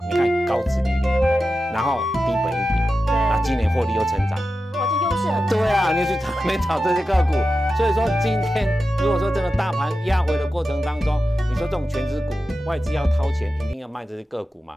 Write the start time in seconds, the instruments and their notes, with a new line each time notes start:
Already playing: upright bass F2, cuban tres F5
0.11 cuban tres F4, flute F5
0.48 cuban tres C5, flute E5
0.65 upright bass C2, flute E5
0.83 flute F5, cuban tres F5
1.02 cuban tres C5, flute F5
1.21 upright bass E2, flute G5
1.39 cuban tres E4, flute G5
1.76 cuban tres G4, flute C#6
1.95 flute C#6
2.14 upright bass B1, cuban tres E4, flute B5
2.33 flute A5
2.51 cuban tres B4, flute G5
2.70 upright bass A1
2.89 cuban tres C#5
3.07 cuban tres C#4, flute A5
3.44 cuban tres A4, flute G5
3.62 upright bass E2, flute G5
3.82 cuban tres C#5, flute A5
4.00 cuban tres A4
4.18 upright bass G2, flute G5
4.36 cuban tres B3
4.73 cuban tres D4, flute C#6
5.10 upright bass G2, cuban tres B3, flute B5
5.30 flute A5
5.48 cuban tres F#4
5.66 upright bass C2, flute G5
5.85 cuban tres C5, flute G5
6.03 cuban tres C4
6.23 flute C6
6.40 cuban tres G4
6.58 upright bass E2, flute B5
6.77 cuban tres C5, flute A5
6.96 cuban tres G4
7.13 upright bass D2, flute F#5
7.24 flute G5
7.33 cuban tres D4, flute F#5
7.69 cuban tres F#4, flute A5
8.05 upright bass A1, cuban tres D4, flute G5
8.26 flute F#5
8.43 cuban tres A4
8.61 upright bass A1, flute D5
8.80 cuban tres C#5, flute C#5
8.98 cuban tres C#4
9.35 cuban tres A4
9.54 upright bass A2
9.73 cuban tres C#5
9.91 cuban tres A4
10.09 upright bass D2
10.28 cuban tres D4
10.65 cuban tres D5
10.83 cuban tres A4
11.01 upright bass A1, cuban tres D5
11.38 cuban tres F#4
11.56 upright bass G1, cuban tres D4
11.94 cuban tres D4
12.31 cuban tres G4
12.49 upright bass D2, cuban tres B4
12.86 upright bass C#2, cuban tres D5
13.05 upright bass D2
13.23 cuban tres A4
13.60 cuban tres D5